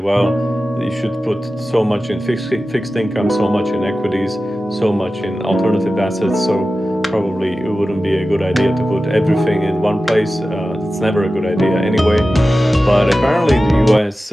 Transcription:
0.16 B2 A#3
0.20 B2 A#3 C#4 D#4
0.26 C#5
3.20 G#3 D#4
3.24 G#3 F#4
3.29 B4
5.50 F#3 C#4 E4
5.55 A#4
6.24 F#3 B3
6.28 F#2 D#3 B3 D#4 A4
6.33 A4
7.04 finger snap
8.54 B2 B3 D#4, finger snap
8.59 A4
9.27 E3 D#4
9.32 E3 G#3 D#4 F#4
9.37 G#4
10.08 finger snap
11.57 F#3 C#4 E4, high tom
11.62 A#4
11.98 D#5, mid tom
12.18 floor tom
12.33 B1 B2 C#3 A#3 C#4 D#4, kick, closed hi-hat, crash
12.38 C#5
12.73 C#5, kick, closed hi-hat
13.12 B4, finger snap, closed hi-hat
13.48 C#2 B2 A#3 D#4 A#4, kick, closed hi-hat
13.53 G#4
13.69 B2 A#3 D#4, kick
13.73 C#5
13.87 closed hi-hat

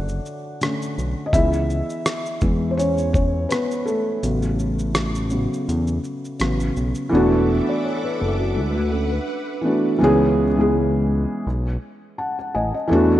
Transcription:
Already playing: F#1 D3 A3 D4 F#4 C#5 D5 F#5
0.09 shaker
0.26 shaker
0.61 D3 A3 C#4, cross-stick, closed hi-hat, shaker
0.82 shaker
0.98 B1, shaker
1.26 D#5
1.33 C#2 E3 B3 E4 G#4 E5, kick, closed hi-hat, shaker
1.53 shaker
1.70 shaker
1.90 shaker
2.06 cross-stick, closed hi-hat, shaker
2.26 shaker
2.41 E2 E3 G#3 B3, kick, shaker
2.71 C5
2.77 C#4 C#5, closed hi-hat, shaker
2.98 shaker
3.13 C#4 C#5, kick, shaker
3.49 B3 B4, cross-stick, closed hi-hat, shaker
3.71 shaker
3.86 A3 A4, shaker
4.23 A1 C#3 F#3 B3, closed hi-hat, shaker
4.42 shaker
4.59 shaker
4.79 shaker
4.95 cross-stick, closed hi-hat, shaker
5.15 shaker
5.30 C#3 F#3 B3, shaker
5.53 shaker
5.68 E2, closed hi-hat, shaker
5.87 shaker
6.04 shaker
6.25 shaker
6.39 A1 C#3 F#3 B3, cross-stick, closed hi-hat, shaker
6.60 shaker
6.77 B1, shaker
6.95 shaker
7.09 E1 E3 A3 B3 D4 A4 E5 F#5 D6
7.15 F#4
7.69 D5
7.83 C#5
8.04 B4
8.20 F#1 A4
8.39 F#4
8.56 D2 G#3 E4 B4 F#5
8.76 A3 F#4
8.92 C#4 A4
9.13 D4 B4
9.61 E3 A3 B3 D4
9.67 F#4
9.99 C#2 E3 G#3 B3
10.03 C#4 G#4
10.56 E3 G#3 B3
10.60 C#4 G#4
11.47 B1
12.18 F#5 A5
12.39 F#5
12.55 A1 D#5 G#5
12.74 D#5
12.88 E2 E3 A3 B3 D4
12.93 F#4

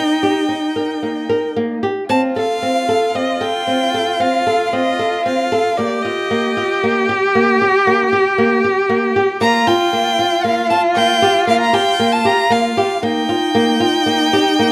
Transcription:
Already playing: D#4 G5
0.23 G4
0.49 D#4
0.76 A#4
1.03 A#3
1.29 A#4
1.56 A#3
1.83 G4
2.08 C4 F4 A5
2.36 A4 F5
2.62 C4
2.89 A4
3.15 C4 D#5
3.41 A4 G5
3.67 C4
3.94 A4
4.20 C4 F5
4.47 A4
4.66 F5
4.73 C4 D#5
4.99 A4
5.26 C4 F5
5.52 A4
5.77 A#3 G4 D5
6.03 F4 D#5
6.31 A#3
6.57 F4
6.83 A#3
7.09 G4
7.35 A#3
7.62 G4
7.87 A#3
8.13 G4
8.38 A#3
8.64 G4
8.89 A#3
9.16 G4
9.41 A#3 F4 A#5
9.67 F4 G5
9.93 A#3
10.19 F4
10.43 A#3 F5
10.70 F4 A5
10.96 A#3 G5
11.22 G4
11.47 A#3 F5
11.60 A#5
11.73 G4 G5
11.99 A#3
12.12 A5
12.25 G4 A#5
12.50 A#3 F5
12.77 G4
13.03 A#3 D#4 G5
13.29 F4
13.55 A#3
13.80 F4
14.06 A#3
14.33 G4
14.59 A#3

